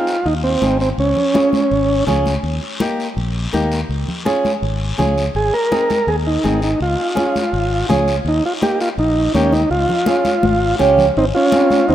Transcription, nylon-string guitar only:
0, 0, Header, 1, 2, 480
1, 0, Start_track
1, 0, Key_signature, -4, "major"
1, 0, Tempo, 363416
1, 1305, Time_signature, 4, 2, 24, 8
1, 15773, End_track
2, 0, Start_track
2, 0, Title_t, "Nylon-string guitar"
2, 0, Program_c, 0, 24
2, 0, Note_on_c, 0, 60, 65
2, 0, Note_on_c, 0, 63, 60
2, 0, Note_on_c, 0, 68, 65
2, 194, Note_off_c, 0, 60, 0
2, 200, Note_off_c, 0, 68, 0
2, 201, Note_off_c, 0, 63, 0
2, 808, Note_on_c, 0, 60, 65
2, 818, Note_on_c, 0, 63, 64
2, 830, Note_on_c, 0, 68, 69
2, 1153, Note_off_c, 0, 60, 0
2, 1158, Note_off_c, 0, 63, 0
2, 1163, Note_off_c, 0, 68, 0
2, 1766, Note_on_c, 0, 61, 60
2, 1776, Note_on_c, 0, 65, 63
2, 1782, Note_on_c, 0, 68, 74
2, 2112, Note_off_c, 0, 61, 0
2, 2117, Note_off_c, 0, 65, 0
2, 2120, Note_off_c, 0, 68, 0
2, 2730, Note_on_c, 0, 61, 81
2, 2737, Note_on_c, 0, 65, 67
2, 2747, Note_on_c, 0, 68, 87
2, 3074, Note_off_c, 0, 61, 0
2, 3077, Note_off_c, 0, 65, 0
2, 3082, Note_off_c, 0, 68, 0
2, 3699, Note_on_c, 0, 58, 78
2, 3707, Note_on_c, 0, 63, 71
2, 3714, Note_on_c, 0, 67, 87
2, 4039, Note_off_c, 0, 58, 0
2, 4043, Note_off_c, 0, 63, 0
2, 4046, Note_off_c, 0, 67, 0
2, 4658, Note_on_c, 0, 58, 85
2, 4667, Note_on_c, 0, 63, 70
2, 4673, Note_on_c, 0, 67, 88
2, 4998, Note_off_c, 0, 58, 0
2, 5003, Note_off_c, 0, 63, 0
2, 5006, Note_off_c, 0, 67, 0
2, 5617, Note_on_c, 0, 61, 82
2, 5624, Note_on_c, 0, 65, 70
2, 5627, Note_on_c, 0, 68, 90
2, 5958, Note_off_c, 0, 61, 0
2, 5961, Note_off_c, 0, 68, 0
2, 5962, Note_off_c, 0, 65, 0
2, 6574, Note_on_c, 0, 61, 73
2, 6581, Note_on_c, 0, 65, 72
2, 6587, Note_on_c, 0, 68, 89
2, 6917, Note_off_c, 0, 61, 0
2, 6921, Note_off_c, 0, 65, 0
2, 6923, Note_off_c, 0, 68, 0
2, 7543, Note_on_c, 0, 60, 64
2, 7550, Note_on_c, 0, 63, 59
2, 7550, Note_on_c, 0, 68, 70
2, 7883, Note_off_c, 0, 60, 0
2, 7883, Note_off_c, 0, 63, 0
2, 7885, Note_off_c, 0, 68, 0
2, 8499, Note_on_c, 0, 60, 62
2, 8503, Note_on_c, 0, 63, 59
2, 8512, Note_on_c, 0, 68, 75
2, 8840, Note_off_c, 0, 60, 0
2, 8843, Note_off_c, 0, 63, 0
2, 8844, Note_off_c, 0, 68, 0
2, 9443, Note_on_c, 0, 61, 67
2, 9451, Note_on_c, 0, 65, 60
2, 9457, Note_on_c, 0, 68, 72
2, 9792, Note_off_c, 0, 61, 0
2, 9794, Note_off_c, 0, 65, 0
2, 9799, Note_off_c, 0, 68, 0
2, 10417, Note_on_c, 0, 61, 82
2, 10422, Note_on_c, 0, 65, 74
2, 10428, Note_on_c, 0, 68, 87
2, 10760, Note_off_c, 0, 61, 0
2, 10760, Note_off_c, 0, 65, 0
2, 10764, Note_off_c, 0, 68, 0
2, 11378, Note_on_c, 0, 58, 69
2, 11386, Note_on_c, 0, 63, 62
2, 11395, Note_on_c, 0, 67, 69
2, 11719, Note_off_c, 0, 58, 0
2, 11723, Note_off_c, 0, 63, 0
2, 11726, Note_off_c, 0, 67, 0
2, 12347, Note_on_c, 0, 58, 69
2, 12354, Note_on_c, 0, 63, 60
2, 12363, Note_on_c, 0, 67, 77
2, 12683, Note_off_c, 0, 58, 0
2, 12684, Note_off_c, 0, 63, 0
2, 12691, Note_off_c, 0, 67, 0
2, 13301, Note_on_c, 0, 61, 68
2, 13307, Note_on_c, 0, 68, 70
2, 13309, Note_on_c, 0, 65, 61
2, 13639, Note_off_c, 0, 61, 0
2, 13641, Note_off_c, 0, 68, 0
2, 13643, Note_off_c, 0, 65, 0
2, 14252, Note_on_c, 0, 61, 83
2, 14256, Note_on_c, 0, 65, 73
2, 14263, Note_on_c, 0, 67, 88
2, 14267, Note_on_c, 0, 77, 61
2, 14594, Note_off_c, 0, 61, 0
2, 14598, Note_off_c, 0, 65, 0
2, 14599, Note_off_c, 0, 67, 0
2, 14708, Note_off_c, 0, 77, 0
2, 15218, Note_on_c, 0, 60, 68
2, 15219, Note_on_c, 0, 63, 63
2, 15222, Note_on_c, 0, 68, 75
2, 15555, Note_off_c, 0, 63, 0
2, 15556, Note_off_c, 0, 60, 0
2, 15558, Note_off_c, 0, 68, 0
2, 15773, End_track
0, 0, End_of_file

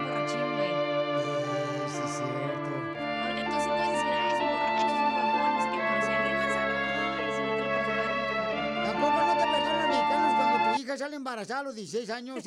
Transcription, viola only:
0, 0, Header, 1, 2, 480
1, 0, Start_track
1, 0, Key_signature, -1, "minor"
1, 0, Tempo, 1056338
1, 1355, Tempo, 956938
1, 1356, Time_signature, 6, 3, 24, 8
1, 1835, Tempo, 924499
1, 3755, Tempo, 891530
1, 5443, End_track
2, 0, Start_track
2, 0, Title_t, "Viola"
2, 0, Program_c, 0, 41
2, 0, Note_on_c, 0, 62, 34
2, 1238, Note_off_c, 0, 62, 0
2, 1354, Note_on_c, 0, 62, 36
2, 1477, Note_on_c, 0, 65, 35
2, 1484, Note_off_c, 0, 62, 0
2, 1600, Note_on_c, 0, 62, 38
2, 1608, Note_off_c, 0, 65, 0
2, 1715, Note_on_c, 0, 65, 37
2, 1723, Note_off_c, 0, 62, 0
2, 1835, Note_off_c, 0, 65, 0
2, 1838, Note_on_c, 0, 62, 37
2, 1963, Note_on_c, 0, 65, 34
2, 1971, Note_off_c, 0, 62, 0
2, 2083, Note_on_c, 0, 62, 38
2, 2090, Note_off_c, 0, 65, 0
2, 2207, Note_on_c, 0, 65, 37
2, 2215, Note_off_c, 0, 62, 0
2, 2320, Note_off_c, 0, 65, 0
2, 2323, Note_on_c, 0, 62, 39
2, 2439, Note_on_c, 0, 65, 36
2, 2447, Note_off_c, 0, 62, 0
2, 2558, Note_on_c, 0, 62, 40
2, 2566, Note_off_c, 0, 65, 0
2, 2676, Note_on_c, 0, 65, 36
2, 2684, Note_off_c, 0, 62, 0
2, 2793, Note_off_c, 0, 65, 0
2, 2796, Note_on_c, 0, 73, 39
2, 2916, Note_on_c, 0, 69, 39
2, 2924, Note_off_c, 0, 73, 0
2, 3038, Note_on_c, 0, 73, 41
2, 3045, Note_off_c, 0, 69, 0
2, 3159, Note_on_c, 0, 69, 37
2, 3167, Note_off_c, 0, 73, 0
2, 3281, Note_off_c, 0, 69, 0
2, 3283, Note_on_c, 0, 73, 34
2, 3411, Note_on_c, 0, 69, 36
2, 3419, Note_off_c, 0, 73, 0
2, 3525, Note_on_c, 0, 73, 39
2, 3532, Note_off_c, 0, 69, 0
2, 3652, Note_on_c, 0, 69, 35
2, 3660, Note_off_c, 0, 73, 0
2, 3759, Note_off_c, 0, 69, 0
2, 3762, Note_on_c, 0, 73, 37
2, 3883, Note_on_c, 0, 69, 38
2, 3891, Note_off_c, 0, 73, 0
2, 4003, Note_on_c, 0, 73, 41
2, 4011, Note_off_c, 0, 69, 0
2, 4117, Note_on_c, 0, 69, 38
2, 4125, Note_off_c, 0, 73, 0
2, 4235, Note_off_c, 0, 69, 0
2, 4237, Note_on_c, 0, 62, 37
2, 4359, Note_on_c, 0, 65, 41
2, 4368, Note_off_c, 0, 62, 0
2, 4476, Note_on_c, 0, 62, 45
2, 4484, Note_off_c, 0, 65, 0
2, 4602, Note_on_c, 0, 65, 41
2, 4610, Note_off_c, 0, 62, 0
2, 4718, Note_off_c, 0, 65, 0
2, 4722, Note_on_c, 0, 62, 38
2, 4844, Note_on_c, 0, 65, 41
2, 4852, Note_off_c, 0, 62, 0
2, 4970, Note_on_c, 0, 62, 42
2, 4978, Note_off_c, 0, 65, 0
2, 5091, Note_on_c, 0, 65, 36
2, 5099, Note_off_c, 0, 62, 0
2, 5207, Note_off_c, 0, 65, 0
2, 5211, Note_on_c, 0, 62, 42
2, 5327, Note_on_c, 0, 65, 40
2, 5335, Note_off_c, 0, 62, 0
2, 5443, Note_off_c, 0, 65, 0
2, 5443, End_track
0, 0, End_of_file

